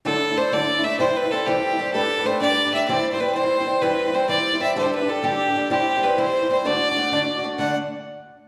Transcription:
X:1
M:6/8
L:1/16
Q:3/8=127
K:Dmix
V:1 name="Fiddle"
A4 c2 d4 e2 | c2 B2 A2 G6 | A4 c2 d4 e2 | d3 c B2 c6 |
B4 c2 d4 e2 | c2 B2 A2 G6 | G4 B2 c4 c2 | d8- d2 z2 |
f2 z8 z2 |]
V:2 name="Steel-string acoustic guitar"
[D,F,A,DEA] [A,DEA]2 [A,DEA] [A,DEA]2 [D,F,A,DEA] [A,DEA]2 [A,DEA] [A,DEA]2 | [C,E,G,CEc] [G,CEc]2 [G,CEc] [G,CEc]2 [C,E,G,CEc] [G,CEc]2 [G,CEc] [G,CEc]2 | [G,A,DGB] [DGB]2 [DGB] [A,DGB]2 [G,A,DGB] [DGB]2 [DGB] [A,DGB]2 | [C,E,G,CEc] [G,CEc]2 [G,CEc] [G,CEc]2 [C,E,G,CEc] [G,CEc]2 [G,CEc] [G,CEc]2 |
[C,E,G,CEc] [G,CEc]2 [G,CEc] [G,CEc]2 [C,E,G,CEc] [G,CEc]2 [G,CEc] [G,CEc]2 | [D,G,DGA] [DGA]2 [DGA] [G,DGA]2 [D,G,DGA] [DGA]2 [DGA] [G,DGA]2 | [C,E,G,CEc] [G,CEc]2 [G,CEc] [G,CEc]2 [C,E,G,CEc] [G,CEc]2 [G,CEc] [G,CEc]2 | [D,A,DFd] [DFd]2 [DFd] [A,DFd]2 [D,A,DFd] [DFd]2 [DFd] [A,DFd]2 |
[D,A,DFd]2 z8 z2 |]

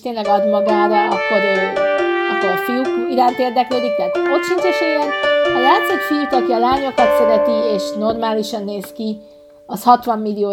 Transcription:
X:1
M:4/4
L:1/8
Q:1/4=138
K:Dm
V:1 name="Muted trumpet"
z3 F A A3 | G6 z2 | z3 F2 A2 d- | d6 z2 |
z8 | z8 |]
V:2 name="Cuban tres"
z d2 F2 d2 G | D F2 G2 F2 A- | A d2 F2 d2 G | D F2 G2 F2 A |
[DAc]8- | [DAc]8 |]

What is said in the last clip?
tényleg ad magára, akkor, ő, akkor a fiúk iránt érdeklődik, tehát ott sincs esélyed. Ha látsz egy fiút, aki a lányokat szereti, és normálisan néz ki, az 60 millió